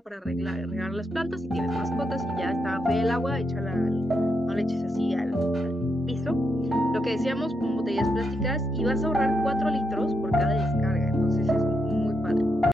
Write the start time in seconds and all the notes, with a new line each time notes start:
0.25 F2
0.69 A3
1.11 C4 F4
1.51 F2 G5
1.58 A5
1.68 G5
1.75 A5
1.83 G5
1.91 A#3 A5
2.01 G5
2.10 A5
2.19 G5
2.29 A5
2.37 G5
2.41 C4 E4
2.85 F2 F5
3.29 C3
3.72 A3 C4 F4
4.10 A3 C4 F4 E5
4.53 A3
4.94 A3 C4 F4
5.32 F2 D5
5.81 C3
6.28 A#3 C4 E4
6.71 A#3 C4 E4 A#5
7.19 A#3
7.60 A#3 C4 E4
7.98 C#2 A5
8.40 C#3
8.78 A3 E4 G4
9.15 A3 E4 G4 G5
9.56 A3
9.96 A3 E4 G4
10.31 D2 F5
10.73 A2
11.13 A3 D4 F4
11.49 A3 D4 F4 E5
11.89 A3
12.27 A3 D4 F4
12.63 D2 F5